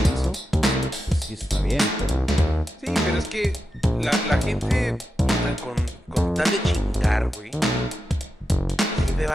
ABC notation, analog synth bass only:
X:1
M:4/4
L:1/16
Q:"Swing 16ths" 1/4=103
K:Eb
V:1 name="Analog synth bass" clef=bass
C,,2 z E,, C,,2 z3 G,,, G,,,2 z G,,, C,, D,, | E,,2 z F,, E,,2 z3 B,,, B,,,2 z B,,, G,,, A,,, | B,,,2 z C,, B,,,2 z3 F,, F,,2 z F,, G,,, A,,, | =B,,,2 z ^D,, B,,,2 z3 ^F,,, F,,,2 z F,,, =F,,, z |]